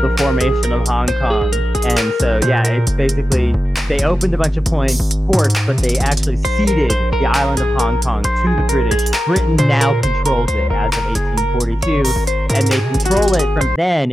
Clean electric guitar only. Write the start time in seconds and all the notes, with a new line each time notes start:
Already playing: A#4
0.19 A#4
0.41 G#4
0.63 A#4
1.08 C5
1.30 G#4
1.52 A#4
1.75 G#4
1.97 A#4
2.42 C5
2.64 A#4
6.45 C5
6.67 A#4
6.90 C5
7.13 A#4
7.35 A#4
7.57 G#4
7.80 A#4
8.25 C5
8.47 G#4
8.69 A#4
8.91 G#4
9.14 A#4
9.59 C5
9.81 A#4
10.03 C5
10.26 A#4
10.48 C5
10.70 A#4
10.93 A#4
11.15 G#4
11.37 A#4
11.83 C#5
12.04 A#4
12.27 C5
12.49 A#4
12.72 G#4
13.06 F#4
13.39 G#4
13.61 C5